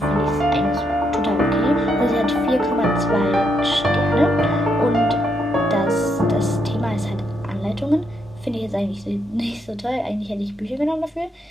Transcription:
0.00 1.35 D2 medium
0.00 0.23 D4 medium
0.00 0.30 D5 medium
0.16 0.55 A4 medium
0.28 0.47 D4 medium
0.40 0.79 F5 medium
0.52 0.72 D4 medium
0.65 1.04 D5 medium
0.77 0.97 D4 medium
0.90 1.29 F5 medium
1.02 1.21 D4 medium
1.14 1.39 A4 medium
1.27 1.39 D4 medium
1.39 2.80 C2 medium
1.39 1.78 D5 medium
1.52 1.71 D4 medium
1.64 2.02 A4 medium
1.76 1.95 D4 medium
1.88 2.00 D#4 medium
1.88 2.26 F#5 medium
2.00 2.19 D4 medium
2.12 2.50 D5 medium
2.24 2.43 D4 medium
2.36 2.74 F#5 medium
2.48 2.67 D4 medium
2.60 2.84 A4 medium
2.72 2.84 D4 medium
2.84 3.81 A#1 medium
2.84 3.23 D5 medium
2.96 3.16 D4 medium
3.09 3.48 A#4 medium
3.21 3.40 D4 medium
3.34 3.74 G5 medium
3.46 3.66 D4 medium
3.59 3.83 D5 medium
3.72 3.84 D4 medium
3.85 4.37 G1 medium
3.85 4.27 D5 loud
3.98 4.19 D4 medium
4.12 4.38 A#4 medium
4.26 4.38 D4 medium
4.39 5.51 A1 medium
4.39 4.83 D5 medium
4.52 4.74 D4 medium
4.66 5.12 A4 medium
4.80 5.03 D4 medium
4.95 5.42 F5 medium
5.10 5.33 D4 medium
5.24 5.54 D5 medium
5.39 5.54 D4 medium
5.54 6.17 A1 medium
5.54 6.06 C#5 medium
5.70 5.96 C#4 medium
5.87 6.19 A#4 medium
6.03 6.19 C#4 medium
6.19 9.87 D1 medium
6.19 9.87 A1 soft
6.19 9.87 F3 soft
6.19 9.87 A3 medium
6.19 9.88 D4 soft
6.19 9.88 F4 soft

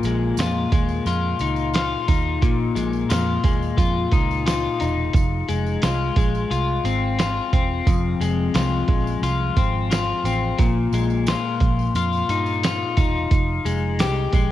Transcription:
0.00 0.31 A#1 loud
0.00 2.41 A#2 medium
0.00 0.38 F4 medium
0.00 tambourine medium
0.04 0.71 G#3 medium
0.04 closed hi-hat medium
0.37 0.65 F2 medium
0.37 1.06 F4 medium
0.37 snare loud
0.37 closed hi-hat medium
0.37 tambourine medium
0.72 0.99 D#2 medium
0.72 2.75 G#3 medium
0.72 kick loud
0.72 closed hi-hat medium
0.72 tambourine soft
0.88 tambourine soft
1.05 1.33 F2 loud
1.05 1.74 F4 medium
1.05 closed hi-hat medium
1.05 tambourine soft
1.39 1.94 C#2 medium
1.39 2.08 D#4 medium
1.39 closed hi-hat medium
1.39 tambourine soft
1.56 tambourine soft
1.73 3.09 F4 medium
1.73 snare loud
1.73 closed hi-hat loud
1.73 tambourine medium
2.08 2.43 D#2 medium
2.08 4.12 D#4 medium
2.08 kick medium
2.08 closed hi-hat medium
2.08 tambourine soft
2.42 2.70 A#1 loud
2.42 5.14 A#2 medium
2.42 kick loud
2.42 closed hi-hat medium
2.42 tambourine medium
2.75 3.03 A#1 medium
2.75 3.44 G#3 medium
2.75 closed hi-hat medium
2.75 tambourine medium
2.93 tambourine soft
3.10 3.38 F2 loud
3.10 3.77 F4 medium
3.10 snare loud
3.10 closed hi-hat medium
3.10 tambourine medium
3.44 3.71 D#2 medium
3.44 5.48 G#3 medium
3.44 kick loud
3.44 closed hi-hat medium
3.44 tambourine soft
3.62 tambourine soft
3.78 4.05 F2 loud
3.78 4.46 F4 medium
3.78 kick medium
3.78 closed hi-hat medium
3.78 tambourine soft
4.12 4.67 C#2 medium
4.12 4.80 D#4 medium
4.12 kick loud
4.12 closed hi-hat medium
4.12 tambourine soft
4.31 tambourine soft
4.46 5.83 F4 medium
4.46 snare loud
4.46 closed hi-hat medium
4.46 tambourine medium
4.80 5.08 E1 medium
4.80 5.86 D#4 medium
4.80 snare soft
4.80 closed hi-hat medium
4.80 tambourine soft
5.13 5.42 F1 loud
5.13 kick loud
5.13 closed hi-hat medium
5.13 tambourine medium
5.49 5.76 F1 loud
5.49 6.17 G#3 medium
5.49 closed hi-hat medium
5.49 tambourine soft
5.66 tambourine soft
5.82 6.10 C2 medium
5.82 6.50 F4 medium
5.82 snare loud
5.82 closed hi-hat medium
5.82 tambourine medium
6.16 6.44 A#1 medium
6.16 8.20 G#3 medium
6.16 kick loud
6.16 closed hi-hat medium
6.16 tambourine soft
6.35 tambourine soft
6.50 6.78 C2 medium
6.50 7.19 F4 medium
6.50 closed hi-hat medium
6.50 tambourine soft
6.84 7.39 G#1 medium
6.84 7.52 C4 medium
6.84 closed hi-hat medium
6.84 tambourine soft
7.19 8.54 F4 medium
7.19 snare loud
7.19 closed hi-hat medium
7.19 tambourine medium
7.53 7.80 E1 medium
7.53 9.57 C4 medium
7.53 kick medium
7.53 closed hi-hat medium
7.53 tambourine soft
7.87 8.14 F1 loud
7.87 10.59 F2 medium
7.87 kick loud
7.87 closed hi-hat medium
7.87 tambourine medium
8.20 8.47 F1 loud
8.20 8.88 G#3 medium
8.20 closed hi-hat medium
8.20 tambourine medium
8.54 8.81 C2 medium
8.54 9.23 F4 medium
8.54 snare loud
8.54 closed hi-hat medium
8.54 tambourine medium
8.88 9.16 A#1 medium
8.88 10.93 G#3 medium
8.88 kick loud
8.88 closed hi-hat medium
8.88 tambourine soft
9.07 tambourine soft
9.22 9.49 C2 medium
9.22 9.90 F4 medium
9.22 closed hi-hat medium
9.22 tambourine medium
9.57 10.11 G#1 medium
9.57 10.24 C4 medium
9.57 kick loud
9.57 closed hi-hat medium
9.57 tambourine soft
9.91 11.28 F4 medium
9.91 snare loud
9.91 closed hi-hat medium
9.91 tambourine medium
10.24 10.52 A1 medium
10.24 10.66 C4 medium
10.24 closed hi-hat medium
10.24 tambourine medium
10.58 10.86 A#1 loud
10.58 13.31 A#2 medium
10.58 kick loud
10.58 closed hi-hat medium
10.58 tambourine medium
10.92 11.33 A#1 loud
10.92 13.65 G#3 medium
10.92 closed hi-hat medium
10.92 tambourine medium
11.10 tambourine soft
11.27 11.96 F4 medium
11.27 snare loud
11.27 closed hi-hat medium
11.27 tambourine medium
11.60 11.88 A#1 loud
11.60 kick loud
11.60 closed hi-hat medium
11.60 tambourine soft
11.79 tambourine soft
11.94 12.22 F2 loud
11.94 12.64 F4 medium
11.94 closed hi-hat medium
11.94 tambourine soft
12.13 tambourine soft
12.28 12.83 G2 medium
12.28 12.97 D#4 medium
12.28 closed hi-hat medium
12.28 tambourine soft
12.46 tambourine soft
12.64 13.99 F4 medium
12.64 snare loud
12.64 closed hi-hat medium
12.64 tambourine medium
12.97 13.25 E1 medium
12.97 14.51 D#4 medium
12.97 kick loud
12.97 closed hi-hat medium
12.97 tambourine soft
13.31 13.59 F1 medium
13.31 kick loud
13.31 closed hi-hat medium
13.31 tambourine medium
13.65 14.01 F1 loud
13.65 14.33 G#3 medium
13.65 closed hi-hat medium
13.65 tambourine medium
13.99 14.27 C2 medium
13.99 14.51 G4 medium
13.99 snare loud
13.99 closed hi-hat medium
13.99 tambourine medium
14.32 14.51 A#1 medium
14.32 14.51 G#3 medium
14.32 kick loud
14.32 closed hi-hat medium
14.32 tambourine soft

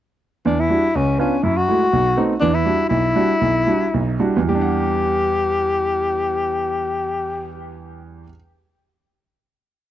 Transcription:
0.45 0.66 E2 medium
0.45 0.61 D4 medium
0.60 0.97 E4 medium
0.70 0.85 G3 soft
0.70 0.85 D4 soft
0.70 0.85 E4 soft
0.70 0.85 F#4 medium
0.95 1.15 C#2 medium
0.95 1.19 C#4 medium
1.18 1.33 B3 medium
1.18 1.34 C#4 medium
1.18 1.45 C#4 medium
1.18 1.34 D4 soft
1.18 1.34 F4 medium
1.43 1.64 F#2 medium
1.43 1.59 E4 medium
1.57 2.30 F#4 medium
1.68 1.83 G#3 medium
1.68 1.83 A3 soft
1.68 1.83 E4 soft
1.68 1.83 F#4 soft
1.93 2.13 B1 medium
2.17 2.32 A3 medium
2.17 2.32 B3 soft
2.17 2.32 C4 medium
2.17 2.32 D#4 medium
2.40 2.62 E2 medium
2.40 2.62 E3 medium
2.40 2.56 D4 medium
2.55 2.89 E4 medium
2.65 2.81 G3 soft
2.65 2.81 D4 soft
2.65 2.81 E4 soft
2.65 2.81 F#4 medium
2.89 3.11 B1 medium
2.89 4.16 E4 medium
3.16 3.31 G3 medium
3.16 3.31 D4 soft
3.16 3.31 E4 soft
3.16 3.31 F#4 medium
3.41 3.63 B1 medium
3.67 3.83 G3 soft
3.67 3.83 D4 soft
3.67 3.83 E4 soft
3.67 3.83 F#4 soft
3.94 4.17 B1 medium
4.20 4.37 G3 medium
4.20 4.37 D4 medium
4.20 4.37 E4 soft
4.20 4.38 F#4 medium
4.36 8.22 E2 medium
4.43 8.26 E3 medium
4.48 8.29 G3 medium
4.48 7.54 G4 medium
4.55 8.32 D4 medium
4.61 8.35 F#5 medium

